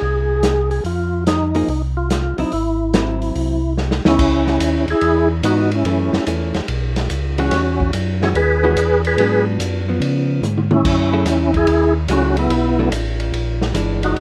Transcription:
Already playing: G#4
0.01 C2
0.43 snare, closed hi-hat
0.71 G#4, open hi-hat
0.84 F2 F4, open hi-hat
1.27 D#4, snare, closed hi-hat
1.55 F3 A#3 D#4 G#4, open hi-hat
1.68 C2 D#4, open hi-hat
1.97 F4
2.10 F4, snare, closed hi-hat
2.38 C2 F#3 C4 D#4 E4, open hi-hat
2.52 G#1 E4, open hi-hat
2.94 F#3 C4 E4, snare, closed hi-hat
3.22 open hi-hat
3.35 C2, open hi-hat
3.78 snare
3.91 snare
4.05 D2 E3 B3 C#4 D#4 E4, snare
4.18 C#2, kick, crash
4.47 snare
4.60 D#2, hi-hat pedal, ride
4.88 D#2 E4 G#4, ride
5.01 E2, ride
5.43 G#2 E3 B3 D#4 F#4, hi-hat pedal, ride
5.71 C#4 E4, ride
5.85 F#2 E3 A3 C#4, ride
6.13 F#2, snare
6.27 E2 E3 A3 C#4, hi-hat pedal, ride
6.54 E2, snare, ride
6.68 B1, ride
6.96 snare, ride
7.10 C#2, hi-hat pedal, ride
7.38 E3 G#3 C#4 F#4, ride
7.51 E2, snare, ride
7.80 kick
7.93 F#2, hi-hat pedal, ride
8.22 E3 G#3 C#4 E4 F#4 G#4, snare
8.35 D#2 G#4 B4, ride
8.64 E3 G#3 C#4 F#4
8.76 E2, hi-hat pedal, ride
9.05 G#4 B4, ride
9.17 G#2 F#3 B3 D4, ride
9.59 F#2, hi-hat pedal, ride
9.88 F3 B3
10.00 C#3, ride
10.42 G#2, hi-hat pedal, mid tom
10.58 mid tom
10.71 C#4 E4, mid tom
10.85 F#2, kick, crash
11.13 F#3 A3 E4 G#4
11.25 E2, snare, hi-hat pedal, ride
11.54 E4 G#4, kick, ride
11.67 D#2, ride
12.08 C#2 F#3 A3 C#4 E4 F#4 G#4, hi-hat pedal, ride
12.37 B3 E4, ride
12.49 B1, ride
12.79 F#3 A3 D4
12.91 A1, hi-hat pedal, ride
13.20 ride
13.32 A#1, ride
13.61 snare
13.74 G1 E3 G#3 D4, hi-hat pedal, ride
14.03 D#4 F#4, ride
14.16 A1, ride

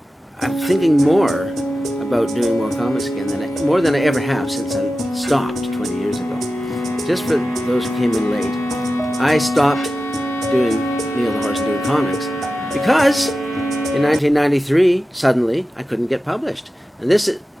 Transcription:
0.40 G#3 C#4 E4, shaker
0.70 G#4, shaker
0.99 C#4, shaker
1.28 C#5, shaker
1.57 C#4, shaker
1.85 G#4, shaker
2.13 C#4
2.28 shaker
2.42 C#5, shaker
2.71 C#4, shaker
2.99 G#4, shaker
3.28 C#4, shaker
3.56 C#5, shaker
3.84 C#4, shaker
4.13 G#4, shaker
4.42 C#4
4.56 shaker
4.70 C#5, shaker
4.99 D#3 F#3 G#3 B3 F#4, shaker
5.27 F#4, shaker
5.56 B3, shaker
5.84 G#4, shaker
6.13 B3, shaker
6.41 F#4, shaker
6.70 B3
6.85 shaker
6.98 G#4, shaker
7.27 B3, shaker
7.56 F#4, shaker
7.85 B3, shaker
8.13 G#4, shaker
8.42 B3, shaker
8.71 B3, shaker
8.85 shaker
8.99 D#5
9.14 shaker
9.28 B3, shaker
9.56 A3 C#4, shaker
9.84 A4, shaker
10.13 C#4, shaker
10.42 C#5, shaker
10.70 C#4, shaker
10.99 A4, shaker
11.27 C#4
11.42 shaker
11.55 C#5, shaker
11.84 C#4, shaker
12.13 A4, shaker
12.42 F#5, shaker
12.71 C#5, shaker
12.99 C#4, shaker
13.28 A4, shaker
13.56 C#4
13.71 shaker
13.85 C#5, shaker
14.13 C#4 E4, shaker

